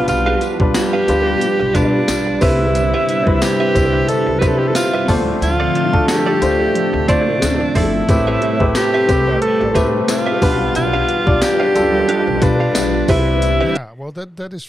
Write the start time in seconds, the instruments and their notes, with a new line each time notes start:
Already playing: grand piano B2 G3 D4 F4 B4, string machine G3 F4 B4
0.08 upright bass B1, alto saxophone F4, muted clean electric guitar stroke, closed hi-hat, tambourine
0.26 clean electric guitar D4 G4 B4 F5
0.41 clean electric guitar D4 G4 B4 F5, closed hi-hat, tambourine
0.59 upright bass B1, grand piano G3 D4 F4 B4, muted clean electric guitar stroke, kick
0.74 alto saxophone G4, muted clean electric guitar stroke, snare, closed hi-hat, tambourine
0.93 clean electric guitar D4 G4 B4 F5
1.08 upright bass D2, grand piano G3 D4 F4 B4, closed hi-hat, tambourine
1.26 muted clean electric guitar stroke
1.41 closed hi-hat, tambourine
1.60 upright bass B1, muted clean electric guitar stroke
1.75 upright bass B2, grand piano G3 D4 F4 B4, clean electric guitar D4 G4 B4 F5, alto saxophone D4, kick, closed hi-hat, tambourine
1.93 muted clean electric guitar stroke
2.08 upright bass B1, snare, closed hi-hat, tambourine
2.27 muted clean electric guitar stroke
2.41 upright bass C2, grand piano C3 G3 C4 E4 B4, string machine C3 D4 E5, clean electric guitar C4 G4 B4 E5, alto saxophone E4, kick, open hi-hat, tambourine
2.61 muted clean electric guitar stroke
2.75 muted clean electric guitar stroke, closed hi-hat, tambourine
2.94 clean electric guitar C4 G4 B4 E5
3.09 clean electric guitar C4 G4 B4 E5, closed hi-hat, tambourine
3.26 upright bass C2, grand piano G3 C4 E4 B4, muted clean electric guitar stroke, kick
3.42 alto saxophone G4, muted clean electric guitar stroke, snare, closed hi-hat, tambourine
3.60 clean electric guitar C4 G4 B4 E5
3.75 upright bass C2, grand piano G3 C4 E4 B4, kick, closed hi-hat, tambourine
3.93 muted clean electric guitar stroke
4.09 alto saxophone A4, closed hi-hat, tambourine
4.27 upright bass C2, muted clean electric guitar stroke
4.39 upright bass C3, grand piano G3 C4 E4 B4, clean electric guitar C4 G4 B4 E5, alto saxophone B4, kick, closed hi-hat, tambourine
4.47 alto saxophone A4
4.58 alto saxophone G4, muted clean electric guitar stroke
4.67 alto saxophone A4
4.75 alto saxophone F4, muted clean electric guitar stroke, snare, closed hi-hat, tambourine
4.94 clean electric guitar C4 G4 B4 E5
5.08 upright bass D2, grand piano D3 A3 D4 F4 C5, string machine D3 F3 A3 C4, clean electric guitar C4 F4 A4 D5, kick, open hi-hat, tambourine
5.27 muted clean electric guitar stroke
5.41 upright bass D2, alto saxophone F4, muted clean electric guitar stroke, closed hi-hat, tambourine
5.60 clean electric guitar C4 F4 A4 D5
5.75 clean electric guitar C4 F4 A4 D5, closed hi-hat
5.93 upright bass D2, grand piano A3 D4 F4 A4, kick
6.08 alto saxophone G4, muted clean electric guitar stroke, snare, closed hi-hat, tambourine
6.26 clean electric guitar C4 F4 A4 D5
6.41 upright bass D2, grand piano A3 D4 F4 C5, muted clean electric guitar stroke, closed hi-hat, tambourine
6.60 muted clean electric guitar stroke
6.75 analog polysynth F3 D4 A4, closed hi-hat
6.93 upright bass D2, muted clean electric guitar stroke
7.08 upright bass D3, grand piano A3 D4 F4 C5, clean electric guitar C4 F4 A4 D5, alto saxophone D4, kick, closed hi-hat, tambourine
7.27 muted clean electric guitar stroke
7.42 upright bass D2, snare, closed hi-hat, tambourine
7.61 muted clean electric guitar stroke
7.75 upright bass G1, analog polysynth F3 D4 A4, clean electric guitar C4 F4 A4 D5, alto saxophone E4, kick, open hi-hat, tambourine
7.94 muted clean electric guitar stroke
8.08 upright bass A1, grand piano A2 A3 C4 G4 B4, string machine G4, muted clean electric guitar stroke, kick, closed hi-hat, tambourine
8.27 clean electric guitar C4 G4 B4 E5
8.42 clean electric guitar C4 G4 B4 E5, closed hi-hat
8.60 upright bass A1, grand piano A3 C4 G4 B4, kick
8.75 alto saxophone G4, muted clean electric guitar stroke, snare, closed hi-hat, tambourine
8.94 clean electric guitar C4 G4 B4 E5
9.08 upright bass C2, grand piano A3 C4 G4 B4, kick, closed hi-hat, tambourine
9.27 muted clean electric guitar stroke
9.42 alto saxophone A4, closed hi-hat
9.61 upright bass A1, muted clean electric guitar stroke
9.75 upright bass A2, grand piano A3 C4 G4 B4, clean electric guitar C4 G4 B4 E5, kick, closed hi-hat, tambourine
9.93 muted clean electric guitar stroke
10.08 alto saxophone F4, muted clean electric guitar stroke, snare, closed hi-hat, tambourine
10.26 clean electric guitar C4 G4 B4 E5
10.41 upright bass B1, grand piano B2 G3 D4 F4 B4, string machine G3 F4 B4, clean electric guitar D4 G4 B4 F5, kick, open hi-hat, tambourine
10.60 muted clean electric guitar stroke
10.75 upright bass B1, alto saxophone F4, muted clean electric guitar stroke, closed hi-hat, tambourine
10.94 clean electric guitar D4 G4 B4 F5
11.08 clean electric guitar D4 G4 B4 F5, closed hi-hat
11.26 upright bass B1, grand piano G3 D4 F4 D5, muted clean electric guitar stroke, kick
11.42 alto saxophone G4, muted clean electric guitar stroke, snare, closed hi-hat, tambourine
11.60 clean electric guitar D4 G4 B4 F5
11.74 upright bass D2, grand piano G3 D4 F4 A4, closed hi-hat, tambourine
11.94 muted clean electric guitar stroke
12.09 clean electric guitar D4 G4 B4 F5, closed hi-hat
12.27 upright bass B1, muted clean electric guitar stroke
12.42 upright bass B2, grand piano G3 D4 F4 B4, alto saxophone D4, muted clean electric guitar stroke, kick, closed hi-hat, tambourine
12.60 clean electric guitar D4 G4 B4 F5
12.75 upright bass B1, snare, closed hi-hat, tambourine
12.94 muted clean electric guitar stroke
13.08 upright bass C2, string machine C3 D4 E4, grand piano C3 G3 C4 E4 B4, clean electric guitar C4 G4 B4 E5, alto saxophone E4, kick, open hi-hat, tambourine
13.27 muted clean electric guitar stroke
13.42 muted clean electric guitar stroke, closed hi-hat, tambourine
13.61 clean electric guitar C4 G4 B4 E5